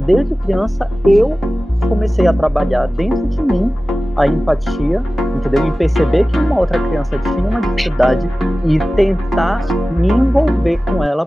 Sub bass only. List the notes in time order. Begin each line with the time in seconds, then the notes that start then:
Already playing: D#1
0.65 D#1
1.68 A#1
2.46 D#1
3.24 F#1
3.49 D#1
4.79 D#1
5.82 A#1
6.60 D#1
7.37 F#1
7.63 D#1
8.93 D#1
9.96 A#1
10.74 D#1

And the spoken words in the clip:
desde criança eu comecei a trabalhar dentro de mim a empatia, entendeu? Em perceber que uma outra criança tinha uma dificuldade e tentar me envolver com ela